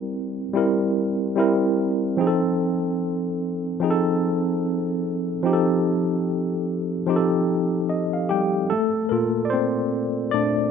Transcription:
Already playing: G3 C4 E4 A#4
0.54 G3 C4 E4 A#4
1.35 G3 C4 E4 A#4
2.17 F3 C4 D#4 G#4
2.27 A4
3.80 F3 C4 D#4 G#4
3.90 A4
5.43 F3 C4 D#4 G4
5.53 A4
7.06 F3 C4 D#4 G4
7.16 A4
7.89 D#5
8.13 F5
8.29 G3 G4 G5
8.70 A3 A4
9.09 A#2 A#3 F4 A4 A#4
9.45 D5
9.50 C4 C5
10.31 A#2 A3 D4 D5

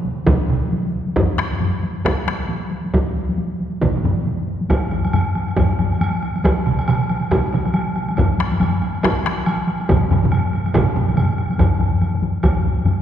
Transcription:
0.05 taiko high
0.27 taiko, taiko mid, taiko high
0.50 taiko mid, taiko high
0.63 taiko high
0.72 taiko high
0.94 taiko high
1.07 taiko high
1.16 taiko, taiko low-mid, taiko high
1.39 taiko rim, taiko high
1.51 taiko high
1.60 taiko low-mid, taiko high
1.83 taiko high
2.04 taiko rim, taiko, taiko high
2.27 taiko rim, taiko high
2.40 taiko high
2.49 taiko high
2.71 taiko high
2.85 taiko high
2.94 taiko, taiko high
3.16 taiko high
3.29 taiko high
3.38 taiko high
3.60 taiko high
3.73 taiko high
3.82 taiko, taiko low-mid, taiko mid, taiko high
3.96 taiko low-mid, taiko mid
4.04 taiko low-mid, taiko mid, taiko high
4.17 taiko high
4.26 taiko high
4.48 taiko high
4.61 taiko high
4.69 taiko, taiko high, high woodblock
4.91 taiko low-mid, taiko high, high woodblock
5.05 taiko high, high woodblock
5.13 taiko low-mid, taiko high, high woodblock
5.35 taiko high, high woodblock
5.48 high woodblock
5.57 taiko, taiko low-mid, taiko high, high woodblock
5.79 taiko low-mid, taiko high, high woodblock
5.92 taiko high, high woodblock
6.01 taiko high, high woodblock
6.23 taiko high, high woodblock
6.36 taiko high, high woodblock
6.44 taiko, taiko high, high woodblock
6.66 taiko mid, taiko high, high woodblock
6.79 taiko high, high woodblock
6.88 taiko mid, taiko high, high woodblock
7.09 taiko high, high woodblock
7.22 high woodblock
7.31 taiko, taiko mid, taiko high, high woodblock
7.53 taiko mid, taiko high, high woodblock
7.66 taiko high, high woodblock
7.74 taiko high, high woodblock
7.96 taiko high, high woodblock
8.08 taiko high, high woodblock
8.17 taiko, taiko low-mid, taiko high, high woodblock
8.39 taiko rim, taiko high, high woodblock
8.52 taiko high, high woodblock
8.60 taiko low-mid, taiko high, high woodblock
8.82 taiko high, high woodblock
8.95 high woodblock
9.03 taiko rim, taiko, taiko high, high woodblock
9.25 taiko rim, taiko high, high woodblock
9.37 taiko high, high woodblock
9.46 taiko high, high woodblock
9.68 taiko high, high woodblock
9.80 taiko high, high woodblock
9.89 taiko, taiko low-mid, taiko mid, taiko high, high woodblock
10.10 taiko low-mid, taiko mid, taiko high, high woodblock
10.23 taiko low-mid, taiko mid, taiko high
10.31 taiko high, high woodblock
10.53 taiko high, high woodblock
10.66 taiko high, high woodblock
10.74 taiko, taiko low-mid, taiko mid, taiko high, high woodblock
10.95 taiko low-mid, taiko mid, taiko high, high woodblock
11.08 taiko high, high woodblock
11.16 taiko low-mid, taiko mid, taiko high, high woodblock
11.37 taiko high, high woodblock
11.50 taiko high, high woodblock
11.58 taiko, taiko low-mid, taiko high, high woodblock
11.71 taiko high
11.80 taiko low-mid, taiko high, high woodblock
11.93 taiko high
12.01 taiko low-mid, taiko high, high woodblock
12.14 taiko low-mid, taiko high
12.22 taiko low-mid, taiko high
12.35 taiko high
12.43 taiko, taiko low-mid, taiko high, high woodblock
12.56 taiko low-mid, taiko high
12.65 taiko low-mid, taiko high
12.78 taiko high
12.85 taiko low-mid, taiko high, high woodblock
12.98 taiko high

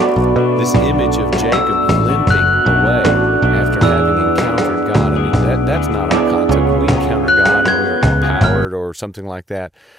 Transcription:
Already playing: B2 B3
0.00 A3 D4 F#4 A4 D5
0.16 B1, cajon slap
0.36 B2 A3 D4 F#4, cajon slap
0.56 cajon slap
0.73 B1 B2 A3 B3 D4 F#4 A4 D5, cajon bass
0.94 cajon slap
1.13 cajon slap
1.32 A3 D4 F#4, cajon slap
1.52 E6, cajon slap
1.71 cajon slap
1.89 A1, cajon bass, cajon slap
2.08 A3 D4 F#4, cajon slap
2.27 F#1 F#6, cajon bass
2.47 cajon slap
2.64 B1 B2 A3 D4 F#4, cajon slap
2.85 cajon slap
3.03 A1 B2 A3 B3 D4 F#4 A4 D5, cajon slap
3.23 cajon slap
3.42 B1 B2 A3 D4 F#4, cajon slap
3.63 cajon slap
3.81 E2 E3 B3 D4 E4 G#4 D5 E6, cajon bass
4.01 cajon slap
4.19 cajon slap
4.38 B3 D4 G#4, cajon slap
4.58 cajon slap
4.76 cajon slap
4.94 D2, cajon bass, cajon slap
5.14 D4 G#4, cajon slap
5.18 B3
5.33 B1, cajon bass
5.53 cajon slap
5.72 D2 E3 B3 D4 G#4, cajon slap
5.91 cajon slap
6.10 E3 B3 D4 E4 G#4 D5, cajon slap
6.29 cajon slap
6.48 C#2 C#3 B3 C#4 F4 G#4 C#5, cajon slap
6.69 cajon slap
6.88 C#3 B3 F4 G#4, cajon bass
7.07 cajon slap
7.26 F#6, cajon slap
7.45 B3 F4 G#4, cajon slap
7.65 G#6, cajon slap
7.85 cajon slap
8.03 C#2, cajon bass, cajon slap
8.22 B3 F4 G#4, cajon slap
8.41 G#1 F6, cajon bass
8.62 cajon slap

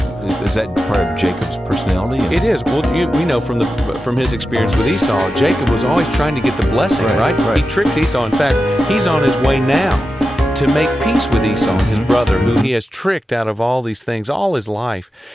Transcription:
Already playing: F#3 C#4 D#4 A#4
0.00 A#1, kick, closed hi-hat, tambourine
0.29 A#4 F#5, snare, closed hi-hat, tambourine
0.47 E1 F#4 D#5, kick, clap, closed hi-hat, tambourine
0.76 F1 C#4 F#4 A#4 D#5, snare, closed hi-hat, tambourine
0.93 F#1 F#3 G#3 A#3 F#4 G#4 F5, kick, closed hi-hat, tambourine
1.24 G#1, snare, closed hi-hat, tambourine
1.41 A#1, clap, closed hi-hat, tambourine
1.71 snare, closed hi-hat, tambourine
1.89 C#2, kick, closed hi-hat, tambourine
2.19 C#4 A#4, snare, closed hi-hat, tambourine
2.36 B1 F#4 D#5 F5 A#5, kick, clap, closed hi-hat, tambourine
2.65 C2 F4 C#5 F#5, snare, closed hi-hat, tambourine
2.83 C#2 C#3 F3 B3 D#4 F4 A#4 D#5, kick, closed hi-hat, tambourine
3.13 D#2, snare, closed hi-hat, tambourine
3.31 B1, clap, closed hi-hat, tambourine
3.61 A#1, snare, closed hi-hat, tambourine
3.78 G#1, kick, snare, tambourine
3.94 snare
4.08 A#5, tambourine
4.17 high tom
4.25 E1 D#5, kick, clap, mid tom, tambourine
4.55 F1 B3 F4 A#4 D#5, floor tom, tambourine
4.64 floor tom
4.72 F#1 C#4 F#4 A#4, kick, crash, tambourine
5.02 G#1 C#5, snare, ride, tambourine
5.12 C#4 F#4 G#4
5.20 F#1 A#4, clap, ride, tambourine
5.35 C#4 F#4 G#4
5.49 A#4, snare, ride, tambourine
5.67 A#1 A#2 G#3 A#3 D4 F4 G#4 A#4, kick, ride, tambourine
5.97 snare, ride, tambourine
6.14 F#1 A#4, kick, clap, ride, tambourine
6.44 G#4, snare, ride, tambourine
6.61 G1 G2 A#3 D#4 G4 A#4, kick, ride, tambourine
6.91 G#1, snare, ride, tambourine
7.00 D#4 G4 C#5
7.08 A#1, clap, ride, tambourine
7.23 D#4 G4 A#4
7.38 snare, ride, tambourine
7.56 G1 D#4 G4 A#4, kick, ride, tambourine
7.85 A#1 D#4 G4 A#4, snare, ride, tambourine
8.03 G1, kick, clap, ride, tambourine
8.33 snare, ride, tambourine
8.50 G#1 G#2 D#4 G#4 B4, kick, ride, tambourine
8.79 B1 D#5, snare, ride, tambourine
8.88 D#4 G#4 B4
8.97 A#1 B4, clap, ride, tambourine
9.11 D#4 G#4 A#4
9.18 B4
9.27 B4, snare, ride, tambourine
9.44 G#1 G#2 C4 D#4 F#4 G#4 D#5, kick, ride, tambourine
9.74 F#1, snare, ride, tambourine
9.91 C2 A#4, kick, clap, ride, tambourine
10.20 G#4, snare, ride, tambourine
10.38 C#2 C#3 G#3 C#4 F4 G#4 C#5, kick, ride, tambourine
10.67 D#2, snare, ride, tambourine
10.77 F4 G#4 B4
10.85 C#2, clap, ride, tambourine
11.00 F4 G#4 C#5
11.14 snare, ride, tambourine
11.32 A#1 A#2 D3 A#3 C#4 D4 F#4 G#4 A#4 C#5, kick, ride, tambourine
11.62 G#1 C#4 D4 A#4, snare, ride, tambourine
11.79 D2, kick, clap, ride, tambourine
12.10 snare, ride, tambourine
12.27 D#2 D#3 F#3 A#3 D4 D#4 F#4 A#4, kick, ride, tambourine
12.33 D#4
12.56 A#1 C#5, snare, ride, tambourine

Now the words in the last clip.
is, is that part of Jacob's personality? And- It is. Well, you, we know from the from his experience with Esau, Jacob was always trying to get the blessing, Right, right? right. He tricks Esau. In fact, he's on his way now to make peace with Esau, Mm-hmm. his brother, who he has tricked out of all these things all his life.